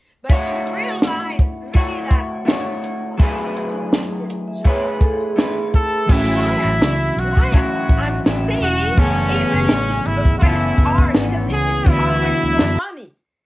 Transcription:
0.29 A3 E4 F#4 C#5, kick, closed hi-hat
0.67 closed hi-hat
1.02 snare, closed hi-hat
1.39 kick, closed hi-hat
1.73 A3 E4 F#4 C#5, kick, closed hi-hat
2.11 kick, closed hi-hat
2.45 A3 E4 F#4 C#5, snare, closed hi-hat
2.84 closed hi-hat
3.17 F#3 A3 E4 G#4, kick, closed hi-hat
3.22 B4
3.56 closed hi-hat
3.93 snare, closed hi-hat
4.30 closed hi-hat
4.48 E5
4.64 A3 E4 G#4 B4 C#5, kick, closed hi-hat
4.85 B4
5.00 A4, kick, closed hi-hat
5.20 G#4
5.36 A3 E4 B4, snare, closed hi-hat
5.74 A4, kick, closed hi-hat
6.06 A1 A2 E3 F#3 A3 C#4, kick, crash
6.11 E4 F#4
6.46 closed hi-hat
6.65 A1
6.81 C#2, snare, closed hi-hat
7.17 B1 F#4, closed hi-hat
7.37 kick
7.51 A2 F#3 C#4 E4, kick, closed hi-hat
7.56 F#4
7.89 A1, kick, closed hi-hat
8.25 A1 A2 F#3 C#4 E4, snare, closed hi-hat
8.61 E1 F#4, closed hi-hat
8.95 F#1 F#2 C#3 E3 A3 B3, kick, closed hi-hat
8.99 B3 C#4 G#4 A4
9.34 closed hi-hat
9.53 F#1, closed hi-hat
9.69 A1, snare, closed hi-hat
9.90 snare
10.06 G#1 E4, closed hi-hat
10.25 kick
10.38 F#1 E3 F#4, kick, closed hi-hat
10.44 B3 C#4 E4 A4
10.78 F#1, kick, closed hi-hat
10.98 kick
11.14 G#1 E3 B3 C#4, snare, closed hi-hat
11.50 C#2 G#4, closed hi-hat
11.84 D2 D3 E3 F#3 B3 D4, kick, closed hi-hat
11.89 E4 F#4
12.23 closed hi-hat
12.43 D2, closed hi-hat
12.59 F#2, snare, closed hi-hat

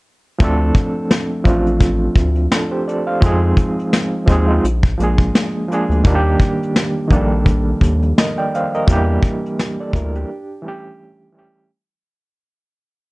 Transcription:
0.38 D2 F3 A3 C4, kick, closed hi-hat
0.43 D4 A4
0.75 kick, closed hi-hat
1.11 snare, closed hi-hat
1.44 A1 F3 A3 C4 D4, kick, closed hi-hat
1.50 F4
1.66 closed hi-hat
1.81 kick, closed hi-hat
2.16 D2, kick, closed hi-hat
2.36 closed hi-hat
2.52 D4 A4, snare, closed hi-hat
2.71 G4 C5
2.88 A4 D5, closed hi-hat
3.07 C5 F5
3.21 F2 F3 G#3 C4 D#4, kick, closed hi-hat
3.26 G#4
3.57 kick, closed hi-hat
3.79 closed hi-hat
3.93 snare, closed hi-hat
4.26 D#2 F3 G#3 C4, kick, closed hi-hat
4.30 D#4 G#4
4.47 F3 G#3 C4 D#4
4.53 F4
4.64 A#1, closed hi-hat
4.83 kick
4.97 A#1 F3 G#3 A#3, closed hi-hat
5.02 D4 G#4
5.18 kick
5.35 snare, closed hi-hat
5.69 F3 G#3 A#3, closed hi-hat
5.73 D4 G#4
5.89 D2, closed hi-hat
6.04 D#2 D#3 G3 A#3 D4, kick, closed hi-hat
6.09 F4
6.15 G4
6.40 kick, closed hi-hat
6.63 closed hi-hat
6.76 snare, closed hi-hat
7.08 A#1 D#3 F3 A#3, kick
7.12 G3 D4 A4, closed hi-hat
7.46 kick, closed hi-hat
7.81 D#2, kick, closed hi-hat
8.02 closed hi-hat
8.18 A#4 D#5, snare, closed hi-hat
8.38 D5 G5
8.55 C5 F5, closed hi-hat
8.74 A#4 D#5, closed hi-hat
8.87 E2 E3 G3 A#3, kick, closed hi-hat
8.92 D4 G4
9.23 kick, closed hi-hat
9.46 closed hi-hat
9.59 snare, closed hi-hat
9.80 A4 D5
9.93 D2 E4 A#4, kick, closed hi-hat
10.15 D4 G4, closed hi-hat
10.62 E3 G3 A3
10.67 C#4 G4
11.33 E3 G3 A3
11.37 C#4 G4

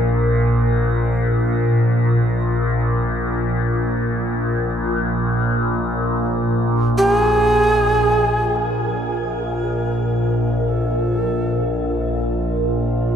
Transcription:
Already playing: A#1 A#2 A#4
6.98 G4
7.15 G#4
8.56 A#2 A#4
8.60 A#1 A#2
8.90 F3
10.69 A4
11.32 D4
12.32 F4

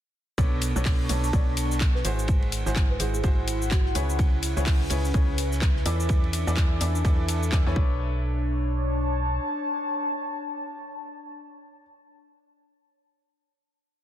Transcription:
0.38 B1 B2 D4 A4 B4 C#5, kick, ride, shaker
0.55 C#6
0.61 A5, open hi-hat, ride, shaker
0.76 B1 B2 D4 A4 B4 C#5, shaker
0.85 kick, snare, clap, open hi-hat, shaker
1.09 B1 B2 D4 A4 B4 C#5, open hi-hat, ride, shaker
1.24 shaker
1.33 B1 B2 D4 A4 B4 C#5 D5, kick, ride, shaker
1.57 open hi-hat, ride, shaker
1.71 snare, shaker
1.80 kick, snare, clap, ride, shaker
1.95 B4, snare
2.05 G#1 G#3 E4 F#4 G#4 C5, open hi-hat, ride, shaker
2.19 shaker
2.28 E4, kick, ride, shaker
2.42 ride
2.52 C5, open hi-hat, ride, shaker
2.64 G#1 G#3 E4 F#4 G#4 C5 F#5, snare, shaker
2.76 kick, snare, clap, ride, shaker
2.90 B4
3.00 G#1 G#3 E4 F#4 G#4 C5, open hi-hat, ride, shaker
3.14 G#4, shaker
3.24 G#1 G#3 E4 F#4 G#4 C5, kick, ride, shaker
3.48 open hi-hat, ride, shaker
3.62 shaker
3.71 F#4, kick, snare, clap, ride, shaker
3.86 snare
3.95 C#2 C#3 E4 G#4 B4 C#5, open hi-hat, ride, shaker
4.10 shaker
4.19 C#4, kick, ride, shaker
4.41 B4, open hi-hat, ride, shaker
4.57 C#2 C#3 E4 G#4 B4 C#5, shaker
4.66 kick, snare, clap, open hi-hat, shaker
4.90 C#2 C#3 E4 G#4 B4 C#5, open hi-hat, ride, shaker
5.05 E5, shaker
5.14 C#2 C#3 E4 G#4 B4 C#5, kick, ride, shaker
5.38 open hi-hat, ride, shaker
5.52 snare, shaker
5.61 kick, snare, clap, ride, shaker
5.76 snare
5.86 E2 E3 E4 A4 B4 D5, open hi-hat, ride, shaker
6.00 shaker
6.09 D4, kick, ride, shaker
6.24 ride
6.33 A4, open hi-hat, ride, shaker
6.47 E2 E3 E4 A4 B4 D5, snare, shaker
6.57 kick, snare, clap, ride, shaker
6.81 E2 E3 E4 A4 B4 D5, open hi-hat, ride, shaker
6.95 shaker
7.05 E2 E3 E4 A4 B4 D5, kick, ride, shaker
7.29 open hi-hat, ride, shaker
7.43 shaker
7.52 E2 E3 E4 A4 B4 D5, kick, snare, clap, ride, shaker
7.66 E2 E3 E4 A4 B4 C#5, snare
7.76 B1 D4 A4 B4 C#5, kick
7.85 C#5
8.16 A5

